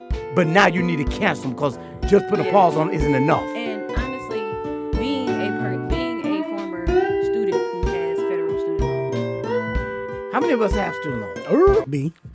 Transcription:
0.00 0.76 B3 medium
0.00 0.43 F4 soft
0.00 0.12 G4 medium
0.11 0.70 G2 medium
0.11 2.01 A4 medium
0.11 kick medium
0.44 2.01 F4 medium
0.77 2.01 B3 medium
1.07 1.40 G2 medium
1.07 kick medium
1.40 1.72 F2 medium
1.72 2.03 E2 medium
2.02 2.62 D2 medium
2.02 3.00 F#4 medium
2.02 kick medium
2.35 3.00 A4 medium
2.71 4.62 D4 soft
3.00 3.59 D2 medium
3.00 3.31 A4 medium
3.00 kick medium
3.31 3.89 C5 medium
3.66 5.26 F#4 soft
3.89 3.97 B4 medium
3.97 4.56 D2 medium
3.97 4.29 C5 loud
3.97 kick medium
4.31 4.93 A4 medium
4.64 5.88 D4 soft
4.93 5.26 G2 medium
4.93 5.90 A4 medium
4.93 kick medium
5.27 5.59 A2 medium
5.27 5.91 F#4 medium
5.59 5.91 B2 medium
5.90 6.49 C3 medium
5.90 6.23 E4 medium
5.90 kick medium
6.24 6.44 D#4 medium
6.44 7.51 E4 medium
6.87 7.45 C3 medium
6.87 7.60 G4 medium
6.87 kick medium
7.52 8.48 A#4 loud
7.60 7.84 F4 medium
7.83 8.41 C3 medium
7.83 9.45 G4 medium
7.83 kick medium
8.18 8.48 E4 soft
8.49 9.73 E4 soft
8.79 9.12 C3 medium
8.79 9.12 A#4 loud
8.79 kick medium
9.12 9.44 A#2 medium
9.12 9.43 C5 medium
9.44 9.75 A2 medium
9.44 10.40 B4 medium
9.75 10.33 G2 medium
9.75 10.07 G4 soft
9.75 kick medium
10.08 11.65 G4 soft
10.41 10.73 A#4 medium
10.71 11.30 G2 medium
10.71 11.35 B4 medium
10.71 kick medium
11.36 11.84 C5 medium
11.67 11.84 C3 medium
11.67 11.84 E4 soft
11.67 kick medium

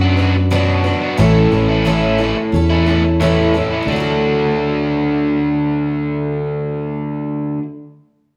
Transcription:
0.00 0.92 F#2 medium
0.00 0.18 F#3 medium
0.00 0.19 D4 medium
0.00 0.20 D4 medium
0.00 0.18 F#4 medium
0.00 0.21 F#4 medium
0.00 0.16 B4 medium
0.05 0.19 B3 soft
0.17 0.35 F#3 medium
0.17 0.35 B3 medium
0.17 0.50 D4 soft
0.17 0.35 D4 medium
0.17 0.51 F#4 medium
0.17 0.51 B4 soft
0.22 0.35 F#4 medium
0.36 muted overdriven electric guitar stroke soft
0.51 0.85 B2 medium
0.51 1.17 B2 medium
0.51 0.85 F#3 medium
0.51 1.17 F#3 medium
0.51 1.03 B3 medium
0.51 0.85 D4 medium
0.51 1.02 D4 medium
0.51 0.85 F#4 medium
0.51 0.83 B4 medium
0.55 1.00 F#4 medium
0.84 1.18 D4 soft
0.84 1.19 F#4 soft
0.84 1.18 B4 medium
1.01 1.18 B3 medium
1.01 1.17 D4 medium
1.01 1.17 F#4 medium
1.17 1.46 A1 medium
1.17 1.52 A2 medium
1.17 1.84 A2 medium
1.17 1.52 E3 medium
1.17 1.85 E3 medium
1.17 1.52 A3 medium
1.17 1.71 A3 medium
1.17 1.52 C#4 medium
1.17 1.69 C#4 medium
1.17 1.51 E4 medium
1.17 1.50 A4 medium
1.22 1.67 E4 medium
1.52 2.33 A1 medium
1.52 1.85 A3 soft
1.52 1.85 C#4 soft
1.52 1.86 E4 soft
1.52 1.86 A4 soft
1.68 1.86 A3 soft
1.68 1.87 C#4 medium
1.68 1.87 E4 medium
1.85 2.19 A2 medium
1.85 2.53 A2 medium
1.85 2.19 E3 medium
1.85 2.18 E3 medium
1.85 2.20 A3 medium
1.85 2.19 A3 medium
1.85 2.19 C#4 medium
1.85 2.21 C#4 medium
1.85 2.18 E4 medium
1.85 2.22 E4 medium
1.85 2.17 A4 medium
2.18 2.37 E3 medium
2.18 2.36 A3 medium
2.18 2.51 A3 soft
2.18 2.53 C#4 soft
2.18 2.36 C#4 medium
2.18 2.53 E4 soft
2.18 2.53 A4 soft
2.23 2.36 E4 medium
2.37 muted overdriven electric guitar stroke soft
2.52 3.60 E2 medium
2.52 2.86 A3 medium
2.52 2.87 C#4 medium
2.52 2.86 E4 medium
2.52 2.85 A4 medium
2.70 2.86 A3 soft
2.70 2.88 C#4 medium
2.70 2.89 E4 medium
2.86 3.04 E3 medium
2.86 3.04 A3 medium
2.86 3.20 A3 soft
2.86 3.03 C#4 medium
2.86 3.21 C#4 soft
2.86 3.21 E4 soft
2.86 3.03 E4 medium
2.86 3.20 A4 soft
3.04 muted overdriven electric guitar stroke soft
3.20 3.86 A2 medium
3.20 3.54 A2 medium
3.20 3.54 E3 medium
3.20 3.86 E3 medium
3.20 3.55 A3 medium
3.20 3.73 A3 medium
3.20 3.55 C#4 medium
3.20 3.71 C#4 medium
3.20 3.54 E4 medium
3.20 3.69 E4 medium
3.20 3.53 A4 medium
3.54 3.88 A3 soft
3.54 3.89 C#4 soft
3.54 3.88 E4 soft
3.54 3.88 A4 medium
3.71 3.87 A3 soft
3.71 3.86 C#4 medium
3.71 3.86 E4 medium
3.83 7.55 D3 medium
3.87 7.55 D2 medium
3.87 7.59 D3 medium
3.87 7.60 F#3 medium
3.87 7.60 A3 medium
3.87 7.62 D4 medium
3.91 7.64 A3 medium
3.91 7.63 F#4 medium
3.96 7.68 F#4 medium
4.00 7.72 A4 medium

